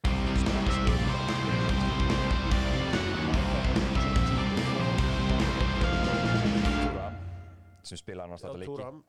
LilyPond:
<<
  \new Staff \with { instrumentName = "Lead electric guitar" } { \time 4/4 \key c \mixolydian \tempo 4 = 146 r4. e''8 d''8 c''4 c''8 | c''4 c''4 d''4 fis''8. r16 | r4. e''4 d''4 c''8~ | c''4 c''4 f''4. r8 |
f''8 r2. r8 | }
  \new Staff \with { instrumentName = "Distorted electric guitar" } { \time 4/4 \key c \mixolydian <c g c' e' g' c''>8 <c g c' e' g' c''>8 <c g c' e' g' c''>8 <c g c' e' g' c''>8 <c g c' e' g' c''>8 <c g c' e' g' c''>8 <c g c' e' g' c''>8 <c g c' e' g' c''>8 | <c g c' e' g' c''>8 <c g c' e' g' c''>8 <c g c' e' g' c''>8 <c g c' e' g' c''>8 <c g c' e' g' c''>8 <c g c' e' g' c''>8 <fis cis' fis' cis''>8 <fis cis' fis' cis''>8 | <c e g c' e' c''>8 <c e g c' e' c''>8 <c e g c' e' c''>8 <c e g c' e' c''>8 <c e g c' e' c''>8 <c e g c' e' c''>8 <c e g c' e' c''>8 <c e g c' e' c''>8 | <c e g c' e' c''>8 <c e g c' e' c''>8 <c e g c' e' c''>8 <c e g c' e' c''>8 <f c' f' c''>8 <f c' f' c''>8 <bes, f bes f'>8 <bes, f bes f'>8 |
<d a d' f'>8 r2. r8 | }
  \new Staff \with { instrumentName = "Overdriven electric guitar" } { \clef bass \time 4/4 \key c \mixolydian <c g c'>8 <c g c'>8 <c g c'>8 <c g c'>8 <c g c'>8 <c g c'>8 <c g c'>8 <c g c'>8 | <c g c'>8 <c g c'>8 <c g c'>8 <c g c'>8 <c g c'>8 <c g c'>8 <fis, cis fis>8 <fis, cis fis>8 | <c g c'>8 <c g c'>8 <c g c'>8 <c g c'>8 <c g c'>8 <c g c'>8 <c g c'>8 <c g c'>8 | <c g c'>8 <c g c'>8 <c g c'>8 <c g c'>8 <f, c f>8 <f, c f>8 <bes, f bes>8 <bes, f bes>8 |
<d a d'>8 r2. r8 | }
  \new Staff \with { instrumentName = "Picked electric bass" } { \clef bass \time 4/4 \key c \mixolydian c,4 c,8 c,8 bes,,8 c,8 c,8 bes,,8 | c,8 c,8 c,8 c,8 c,8 f,,8 fis,,8 ees,8 | c,4 c,8 c,8 bes,,8 c,8 c,8 bes,,8 | c,8 c,8 c,8 c,8 f,,8 f,,8 bes,,8 cis,8 |
d,8 r2. r8 | }
  \new DrumStaff \with { instrumentName = "Drums" } \drummode { \time 4/4 <hho bd>8. bd16 <hho sn>8 bd8 <hho bd>4 <hho sn>8. sn16 | <hho bd>8. bd16 <hho sn>8 bd8 <hho bd>4 <hho sn>4 | <hho bd>8. bd16 <hho sn>8 bd8 <hho bd>4 <hho sn>4 | <hho bd>8. bd16 <hho sn>8 bd8 <bd sn>16 sn16 sn16 sn16 sn16 sn16 sn16 sn16 |
<cymc bd>4 r4 r4 r4 | }
>>